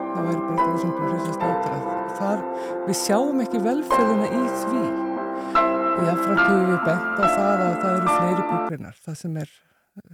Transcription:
0.00 1.39 C2 soft
0.00 0.19 G3 soft
0.00 0.14 C4 soft
0.00 0.19 E4 soft
0.00 0.56 C5 soft
0.00 1.45 D5 medium
0.00 1.45 G5 medium
0.00 0.59 C6 medium
0.00 1.45 D6 medium
0.19 0.56 G3 soft
0.19 0.56 E4 soft
0.58 0.98 C4 soft
0.58 0.98 E4 soft
0.58 1.39 B4 medium
0.58 1.42 B5 medium
1.01 1.39 G3 soft
1.01 1.39 E4 soft
1.40 3.89 C2 medium
1.40 3.06 A4 medium
1.40 3.06 F5 medium
1.40 3.09 A5 medium
1.85 2.23 F3 soft
1.85 2.23 F4 soft
2.27 2.65 C4 soft
2.27 2.65 F4 soft
2.68 3.06 F3 soft
2.68 3.06 F4 soft
3.09 3.47 C4 soft
3.09 3.47 F4 soft
3.51 3.89 F3 soft
3.51 3.89 F4 soft
3.90 6.35 C2 medium
3.90 5.52 C5 medium
3.90 5.53 G5 medium
3.90 5.55 C6 medium
4.34 4.71 G3 soft
4.34 4.71 E4 soft
4.75 5.12 C4 soft
4.75 5.12 E4 medium
5.16 5.53 G3 soft
5.16 5.54 E4 medium
5.55 5.94 C4 soft
5.55 5.95 E4 medium
5.55 6.35 E5 medium
5.55 6.35 C6 medium
5.55 6.39 E6 medium
5.98 6.36 G3 soft
5.98 6.36 E4 medium
6.35 8.69 F2 medium
6.35 7.20 F5 medium
6.35 7.20 D6 medium
6.35 7.23 F6 medium
6.82 7.21 A3 soft
6.82 7.21 F4 medium
7.23 7.62 D4 soft
7.23 7.63 F4 medium
7.23 8.04 E5 medium
7.23 8.07 E6 medium
7.66 8.04 A3 soft
7.66 8.04 F4 medium
8.06 8.47 D4 soft
8.06 8.47 F4 medium
8.06 8.69 D5 medium
8.06 8.69 A5 medium
8.06 8.69 D6 medium
8.49 8.69 A3 medium
8.49 8.69 F4 medium

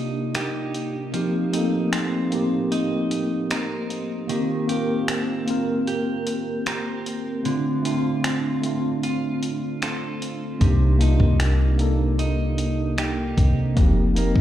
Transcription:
0.00 1.14 C3 medium
0.00 0.34 A#3 medium
0.00 1.12 A#3 medium
0.00 1.16 D4 medium
0.00 0.35 D#4 medium
0.00 1.15 D#4 medium
0.00 0.63 F4 medium
0.00 1.16 G4 medium
0.35 1.92 A#3 medium
0.35 1.53 D#4 medium
0.35 1.22 G4 medium
0.35 finger snap loud
0.35 closed hi-hat medium
0.74 closed hi-hat medium
1.12 4.29 F3 medium
1.12 1.49 A#3 medium
1.12 1.50 C4 medium
1.12 1.51 D#4 medium
1.12 closed hi-hat medium
1.16 1.51 G4 medium
1.51 1.59 A3 medium
1.51 2.25 C4 medium
1.51 2.71 D#4 medium
1.51 2.26 D#4 medium
1.51 closed hi-hat medium
1.55 2.28 A#3 medium
1.55 2.27 A4 medium
1.93 3.50 C4 medium
1.93 finger snap loud
1.93 closed hi-hat medium
2.30 3.77 A#3 medium
2.30 3.77 C4 medium
2.30 3.78 D#4 medium
2.30 closed hi-hat medium
2.35 3.79 G4 medium
2.72 3.51 D#4 medium
2.72 closed hi-hat medium
3.11 closed hi-hat medium
3.51 5.08 C4 medium
3.51 4.69 D#4 medium
3.51 5.12 A#4 medium
3.51 finger snap loud
3.51 closed hi-hat medium
3.90 closed hi-hat medium
4.27 7.45 D#3 medium
4.27 4.65 A#3 medium
4.27 4.66 C4 medium
4.27 4.66 F4 medium
4.27 closed hi-hat medium
4.32 4.67 G4 medium
4.67 5.41 A#3 medium
4.67 5.41 C4 medium
4.67 5.42 F4 medium
4.67 5.86 G4 medium
4.67 closed hi-hat medium
4.72 5.43 A#4 medium
5.08 6.66 C4 medium
5.08 finger snap loud
5.08 closed hi-hat medium
5.46 6.92 A#3 medium
5.46 6.93 C4 medium
5.46 6.94 F4 medium
5.46 closed hi-hat medium
5.50 6.95 A#4 medium
5.87 6.66 G4 medium
5.87 closed hi-hat medium
6.27 closed hi-hat medium
6.66 8.24 C4 medium
6.66 7.54 G4 medium
6.66 7.54 A#4 medium
6.66 finger snap loud
6.66 closed hi-hat medium
7.06 closed hi-hat medium
7.43 10.61 D3 medium
7.43 7.81 A3 medium
7.43 7.81 C4 medium
7.43 7.82 D4 medium
7.43 closed hi-hat medium
7.48 7.83 F4 medium
7.83 8.56 A3 medium
7.83 8.57 C4 medium
7.83 8.58 D4 medium
7.83 9.02 F4 medium
7.83 closed hi-hat medium
7.87 8.59 F4 medium
8.24 9.82 C4 medium
8.24 finger snap loud
8.24 closed hi-hat medium
8.61 10.08 A3 medium
8.61 10.09 C4 medium
8.61 10.10 D4 medium
8.61 closed hi-hat medium
8.66 10.10 F4 medium
9.03 9.82 F4 medium
9.03 closed hi-hat medium
9.43 closed hi-hat medium
9.82 11.40 C4 medium
9.82 10.69 F4 medium
9.82 10.70 A4 medium
9.82 finger snap loud
9.82 closed hi-hat medium
10.22 closed hi-hat medium
10.59 11.18 C2 loud
10.59 13.77 C3 medium
10.59 10.96 A#3 medium
10.59 10.97 D4 medium
10.59 10.98 D#4 medium
10.59 kick loud
10.59 closed hi-hat medium
10.63 10.99 G4 medium
10.98 11.72 A#3 medium
10.98 11.73 D4 medium
10.98 12.19 D#4 medium
10.98 11.74 D#4 medium
10.98 closed hi-hat medium
11.03 11.74 F4 medium
11.20 13.33 C2 loud
11.20 kick medium
11.40 12.97 A#3 medium
11.40 finger snap loud
11.40 closed hi-hat medium
11.77 13.24 A#3 medium
11.77 13.25 D4 medium
11.77 13.25 D#4 medium
11.77 closed hi-hat medium
11.82 13.26 A4 medium
12.19 12.98 D#4 medium
12.19 closed hi-hat medium
12.58 closed hi-hat medium
12.98 14.16 A#3 medium
12.98 14.40 D#4 medium
12.98 13.85 G4 medium
12.98 finger snap loud
12.98 closed hi-hat medium
13.38 13.75 C3 loud
13.38 kick medium
13.38 closed hi-hat medium
13.75 14.34 F1 loud
13.75 14.40 F2 medium
13.75 14.12 A#3 medium
13.75 14.13 C4 medium
13.75 14.14 D#4 medium
13.75 kick loud
13.75 closed hi-hat medium
13.79 14.14 G4 medium
14.14 14.40 A#3 medium
14.14 14.40 C4 medium
14.14 14.40 D#4 medium
14.14 closed hi-hat medium
14.19 14.40 A#4 loud
14.36 14.40 F1 loud
14.36 kick medium

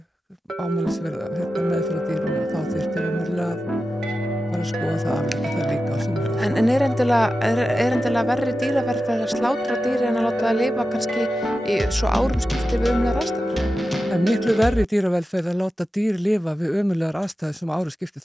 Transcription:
0.49 3.30 G3 medium
0.49 8.93 E4 medium
0.49 14.85 F#4 medium
0.49 1.53 G4 medium
0.49 3.30 A4 medium
0.49 3.30 C5 medium
0.49 14.85 F#5 medium
0.85 0.97 G3 medium
0.85 0.97 A3 medium
0.85 0.98 C4 medium
0.85 0.98 E4 medium
1.55 1.90 G4 medium
2.24 3.30 G3 medium
2.24 3.30 A3 medium
2.24 3.31 C4 medium
2.24 2.48 C5 medium
2.29 3.32 E4 medium
2.97 3.31 A4 medium
3.31 8.93 A2 medium
3.31 6.12 G#3 medium
3.31 11.75 B4 medium
3.31 11.75 D5 medium
3.67 3.79 G#3 medium
3.67 3.80 B3 medium
3.67 3.80 D4 medium
3.67 3.80 E4 medium
4.03 4.37 D5 medium
4.74 5.41 B4 medium
5.07 6.12 G#3 medium
5.07 6.13 B3 medium
5.07 6.14 D4 medium
5.12 6.15 E4 medium
5.44 5.78 E5 medium
6.16 7.18 G4 medium
6.50 6.62 B3 medium
6.50 6.63 C4 medium
6.50 6.63 D4 medium
6.50 6.63 E4 medium
7.21 7.55 G4 medium
7.92 8.96 C4 medium
7.92 8.97 D4 medium
7.92 8.98 E4 medium
7.92 8.13 C5 medium
8.62 8.96 B4 medium
8.98 11.77 A3 medium
8.98 11.77 F#4 medium
9.32 9.44 A3 medium
9.32 9.45 B3 medium
9.32 9.45 D4 medium
9.32 9.45 F#4 medium
9.68 10.02 B4 medium
10.39 11.06 A4 medium
11.09 11.43 D5 medium
11.43 11.56 A3 medium
11.43 11.56 B3 medium
11.43 11.56 D4 medium
11.43 11.57 A4 medium
11.79 13.18 A1 medium
11.79 14.59 G3 medium
11.79 14.59 E4 medium
11.79 12.83 G4 medium
11.79 14.59 A4 medium
11.79 14.59 C5 medium
11.79 kick medium
11.79 closed hi-hat medium
12.14 12.26 G3 medium
12.14 12.27 A3 medium
12.14 12.27 C4 medium
12.14 12.28 E4 medium
12.14 closed hi-hat medium
12.34 kick medium
12.50 snare loud
12.50 closed hi-hat medium
12.69 closed hi-hat soft
12.86 13.20 G4 medium
12.86 closed hi-hat medium
13.21 closed hi-hat medium
13.53 13.73 C2 loud
13.53 14.59 G3 medium
13.53 14.60 A3 medium
13.53 14.60 C4 medium
13.53 13.78 C5 medium
13.53 closed hi-hat medium
13.58 14.61 E4 medium
13.58 snare soft
13.77 snare soft
13.91 snare loud
13.91 closed hi-hat medium
14.27 14.60 A4 medium
14.27 closed hi-hat medium
14.47 snare soft
14.61 14.85 A1 medium
14.61 14.85 G#3 medium
14.61 14.85 E4 medium
14.61 14.85 B4 medium
14.61 14.85 D5 medium
14.61 kick medium
14.61 closed hi-hat medium

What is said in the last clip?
ámælisverða hérna, meðfyrir á dýrum og þá þyrftir umverulega að fara að skoða það afleika það líka á sumu fólk. En, en er endilega, er, er verri dýraverð að slátra dýri en að láta það lifa kannski í svo árum skiptir við umlegar aðstæður? Það er miklu verri dýravelferð að láta dýri lifa við umlegar aðstæður sem árum skiptir.